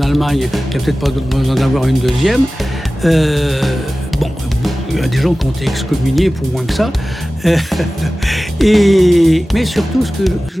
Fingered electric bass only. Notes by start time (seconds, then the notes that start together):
0.03 C2
0.29 C2
0.54 C2
0.80 C2
1.06 C2
1.32 C2
1.58 C2
1.83 C2
2.08 C2
2.60 C2
2.85 A#1
3.11 C2
3.36 C2
3.61 C2
3.87 C2
4.13 C2
4.39 C2
4.63 C2
4.89 C2
5.16 C2
5.41 C2
5.66 C2
5.93 C2
6.18 D#2
6.69 D#2
6.95 C2
7.21 D#2
7.46 D#2
7.71 D#2
7.97 D#2
8.22 D#2
8.48 D#2
8.74 D#2
8.99 D#2
9.25 D#2
9.50 D#2
9.75 D#2
10.00 D#2
10.27 C2